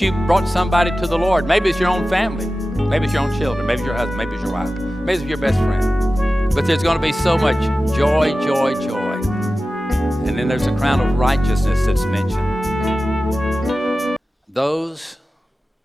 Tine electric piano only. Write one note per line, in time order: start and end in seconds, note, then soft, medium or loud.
0.00 1.86 A3 medium
0.00 1.88 E4 medium
0.05 1.90 F#4 medium
1.89 2.70 A3 medium
1.89 2.72 E4 medium
1.96 2.73 G#4 medium
2.72 4.41 B3 medium
2.72 4.42 D4 medium
2.79 4.44 G#4 medium
4.43 5.43 B3 medium
4.43 5.45 D4 medium
4.50 5.47 C#5 medium
5.45 7.32 A3 medium
5.45 7.34 E4 medium
5.52 7.35 F#4 loud
7.35 8.16 A3 medium
7.35 8.18 E4 medium
7.42 8.19 A4 loud
8.18 9.86 B3 medium
8.18 9.88 D4 medium
8.25 9.90 G#4 loud
9.90 10.55 B3 medium
9.90 10.56 D4 medium
9.90 10.57 G#4 loud
10.59 10.90 B3 medium
10.59 10.90 D4 medium
10.59 10.91 C#5 medium
10.91 12.78 A3 medium
10.91 12.79 E4 medium
10.97 12.81 F#4 loud
12.81 13.61 A3 medium
12.81 13.63 E4 medium
12.87 13.64 A4 loud
13.62 14.16 B3 medium
13.62 14.16 D4 medium
13.69 14.16 B4 loud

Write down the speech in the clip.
you brought somebody to the Lord. Maybe it's your own family. Maybe it's your own children. Maybe it's your husband. Maybe it's your wife. Maybe it's your best friend. But there's going to be so much joy, joy, joy. And then there's a crown of righteousness that's mentioned. Those